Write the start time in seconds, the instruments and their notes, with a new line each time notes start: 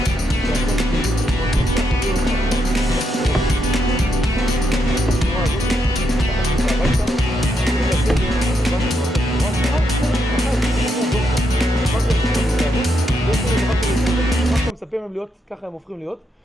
Already playing: ambient pad E3 B3 D4 F#4 G4
0.05 detuned saw bass D1, distorted electric guitar G3, kick, ride, tambourine
0.19 tambourine
0.30 distorted electric guitar A3, kick, ride, tambourine
0.44 snare
0.55 distorted electric guitar D3, snare, ride, tambourine
0.68 tambourine
0.79 distorted electric guitar B3, snare, clap, ride, tambourine
0.93 distorted electric guitar E3, snare
1.04 detuned saw bass A1, ride, tambourine
1.17 tambourine
1.28 detuned saw bass E1, distorted electric guitar E3, kick, ride, tambourine
1.53 distorted electric guitar D3, kick, ride, tambourine
1.67 distorted electric guitar B3, tambourine
1.78 snare, clap, ride, tambourine
1.91 kick
2.02 detuned saw bass D1, distorted electric guitar G3, ride, tambourine
2.16 snare, tambourine
2.26 distorted electric guitar A3, snare, ride, tambourine
2.51 distorted electric guitar D3, snare, ride, tambourine
2.65 snare, tambourine
2.76 distorted electric guitar B3, snare, clap, open hi-hat, tambourine
2.90 distorted electric guitar E3, snare
3.01 ride, tambourine
3.14 snare, tambourine
3.25 detuned saw bass E1, distorted electric guitar E3, kick, ride, tambourine
3.50 distorted electric guitar D3, kick, ride, tambourine
3.63 distorted electric guitar B3, tambourine
3.74 snare, clap, ride, tambourine
3.87 snare
3.99 detuned saw bass D1, distorted electric guitar G3, kick, ride, tambourine
4.13 tambourine
4.23 distorted electric guitar A3, kick, ride, tambourine
4.37 snare
4.48 distorted electric guitar D3, snare, ride, tambourine
4.62 tambourine
4.73 distorted electric guitar B3, snare, clap, ride, tambourine
4.86 distorted electric guitar E3, snare
4.97 detuned saw bass A1, ride, tambourine
5.11 tambourine
5.21 detuned saw bass E1, distorted electric guitar E3, kick, ride, tambourine
5.46 distorted electric guitar D3, kick, ride, tambourine
5.60 distorted electric guitar B3, tambourine
5.71 snare, clap, ride, tambourine
5.85 kick
5.96 detuned saw bass D1, distorted electric guitar G3, ride, tambourine
6.09 snare, tambourine
6.20 distorted electric guitar A3, kick, ride, tambourine
6.44 distorted electric guitar D3, ride, tambourine
6.58 snare, tambourine
6.69 distorted electric guitar B3, snare, clap, ride, tambourine
6.83 distorted electric guitar E3, snare
6.94 detuned saw bass D1, kick, ride, tambourine
7.07 snare, ride, tambourine
7.18 detuned saw bass B1, distorted electric guitar B2, ambient pad B3 D4 A4, kick, ride, tambourine
7.43 distorted electric guitar A2, kick, open hi-hat, ride, tambourine
7.57 distorted electric guitar F#3, tambourine
7.67 snare, clap, ride, tambourine
7.81 snare
7.92 detuned saw bass A1, distorted electric guitar D3, kick, open hi-hat, ride, tambourine
8.06 tambourine
8.17 distorted electric guitar E3, kick, ride, tambourine
8.30 snare
8.41 distorted electric guitar A2, snare, open hi-hat, ride, tambourine
8.55 tambourine
8.66 distorted electric guitar F#3, snare, clap, ride
8.79 distorted electric guitar B2, snare
8.91 detuned saw bass E2, open hi-hat, ride, tambourine
9.04 tambourine
9.15 detuned saw bass B1, distorted electric guitar B2, kick, ride, tambourine
9.40 distorted electric guitar A2, kick, open hi-hat, ride, tambourine
9.54 distorted electric guitar F#3, tambourine
9.64 snare, clap, ride, tambourine
9.78 kick
9.89 detuned saw bass A1, distorted electric guitar D3, open hi-hat, ride, tambourine
10.03 snare, tambourine
10.14 distorted electric guitar E3, snare, ride, tambourine
10.38 distorted electric guitar A2, snare, open hi-hat, ride, tambourine
10.52 snare, tambourine
10.63 distorted electric guitar F#3, snare, clap, open hi-hat, tambourine
10.77 distorted electric guitar B2, snare
10.88 open hi-hat, ride, tambourine
11.01 snare, tambourine
11.12 detuned saw bass B1, distorted electric guitar B2, kick, ride, tambourine
11.37 distorted electric guitar A2, kick, open hi-hat, ride, tambourine
11.51 distorted electric guitar F#3, tambourine
11.61 snare, clap, ride, tambourine
11.75 snare
11.85 detuned saw bass A1, distorted electric guitar D3, kick, open hi-hat, ride, tambourine
12.00 tambourine
12.10 distorted electric guitar E3, kick, ride, tambourine
12.24 snare
12.34 distorted electric guitar A2, snare, open hi-hat, ride, tambourine
12.49 tambourine
12.60 distorted electric guitar F#3, snare, clap, ride, tambourine
12.73 distorted electric guitar B2, snare
12.84 detuned saw bass E2, open hi-hat, ride, tambourine
12.98 tambourine
13.08 detuned saw bass B1, distorted electric guitar B2, kick, ride, tambourine
13.33 distorted electric guitar A2, kick, open hi-hat, ride, tambourine
13.47 distorted electric guitar F#3, tambourine
13.57 snare, clap, ride, tambourine
13.72 kick
13.83 detuned saw bass A1, distorted electric guitar D3, open hi-hat, ride, tambourine
13.96 snare, tambourine
14.06 distorted electric guitar E3, snare, ride, tambourine
14.32 detuned saw bass D2, distorted electric guitar A2, snare, open hi-hat, ride, tambourine
14.39 snare, ride
14.46 snare, ride, tambourine
14.51 snare, ride
14.56 distorted electric guitar F#3, kick, clap, ride, tambourine